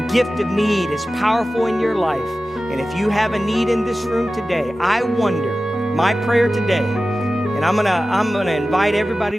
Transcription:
Already playing: E2 E4 B4
0.08 F#4 D#5
0.32 B3
0.57 G#4 C#5
1.07 B3 B4
1.56 D#2 F#4 C#5
1.82 D#4
2.07 A#4 C#5
2.55 A#3 A#4
2.80 F#4
3.05 C#5
3.28 A#3
3.53 F#4 D#5
4.02 A#3 D#5
4.27 F#4 C#5
4.52 A#3
4.76 A#4
4.99 G#2 B3 A#4 C#5
5.25 G#4
5.73 B3
5.97 F#4 B4
6.22 B3
6.46 G#4 B4
6.71 B3
6.95 F#4 D#5
7.20 B3
7.45 G#4 C#5
7.94 B3 B4
8.43 E2 F#4 G#4 B4
8.67 D#4
8.92 F#4 B4

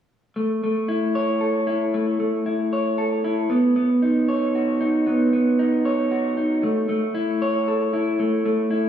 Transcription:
0.36 A3
0.64 A3
0.88 E4
1.15 C#5
1.41 A4
1.67 E4
1.94 A3
2.20 A3
2.46 E4
2.73 C#5
2.98 A4
3.24 E4
3.50 B3
3.76 B3
4.02 D#4
4.28 C#5
4.55 F#4
4.81 D#4
5.07 B3
5.33 B3
5.59 D#4
5.85 C#5
6.11 F#4
6.37 D#4
6.63 A3
6.89 A3
7.15 E4
7.42 C#5
7.68 A4
7.93 E4
8.19 A3
8.45 A3
8.71 E4

